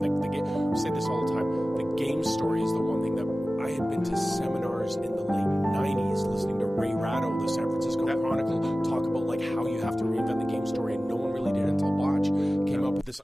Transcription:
Already playing: G2 D3 B3 D4 B4 D5 A5
0.04 D4
0.21 D4 A5
0.38 B4
0.48 B3
0.55 D4
0.72 A2 A5
0.88 E3 A4
1.05 A3 B5
1.21 C4 A4
1.41 C5
1.56 B4
1.74 C5
1.93 A4
2.09 C5
2.25 A2 A5
2.43 E3 A4
2.61 A3 B5
2.78 C4 A4
2.94 C5
3.12 B4
3.29 C5
3.47 A4
3.64 C5
3.79 A2 F5
3.97 F3 F4
4.12 G3 G5
4.30 F4
4.46 C5
4.61 B4
4.80 C5
4.97 F4
5.12 C5
5.28 G2 G5
5.46 D3 G4
5.64 A3 A5
5.79 G4
5.96 B4
6.10 A4
6.25 B4
6.42 G4
6.59 B4
6.77 A2 E5
6.96 E3 E4
7.12 C4 B5
7.31 E4
7.47 C5
7.63 B4
7.79 C5
7.98 E4
8.14 C5
8.31 A2 E5
8.48 E3 E4
8.63 C4 B5
8.80 E4
8.97 C5
9.12 B4
9.32 C5
9.51 E4
9.65 C5
9.82 A2 F5
10.01 A3 F4
10.18 C4 G5
10.37 F4
10.54 C5
10.73 B4
10.90 C5
11.08 F4
11.25 C5
11.45 G2 D5
11.64 D3 D4
11.82 B3 A5
12.02 D4
12.19 B4
12.38 A4
12.57 B4
12.74 D4
12.93 B4

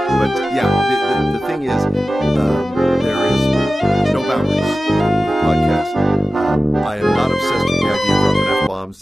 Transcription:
Already playing: C4 F4 G#4
0.08 C2 G#4 G#5
0.25 G4 G5
0.33 C4 F4 B4
0.43 F4 F5
0.60 G1 B3 D4 G4 G5
1.00 B3 D4 F4
1.14 D2
1.41 B3 D4 F4
1.66 G1 B3 D4 G4
1.94 B3 B4
2.08 B3 D4 G4 C5
2.21 D2 D4 D5
2.35 C4 C5
2.47 B3 D4 G4 B4
2.74 F1 C4 F4 G#4 C5
3.00 D4 D5
3.14 C4 F4 G#4
3.29 C2
3.53 C4 F4 G#4 D#5
3.80 G1 B3 D4 F4 G4 F5
4.05 D#4 D#5
4.18 B3 D4 D5
4.22 G4
4.32 G1 C4 C5
4.46 D4 D5
4.58 B3 D4 D#4 F4 D#5
4.85 G#1 C4 D#4 G#4
5.00 F4 F5
5.26 C4 D#4 G#4
5.41 D#2
5.67 C4 D#4 B4
5.93 G1 B3 D4 G4
6.33 B3 D4 F4
6.48 D2
6.73 B3 D4 G4
7.01 F1 C4 F4 G#4 G#5
7.15 C5 C6
7.27 C5 C6
7.41 C4 F4 G#4
7.55 F1
7.67 D5 D6
7.81 C4 F4 G#4 C5 C6
7.94 B4 B5
8.08 G1 B3 D4 G4
8.34 C5 C6
8.48 B3 D4 G4
8.61 D2

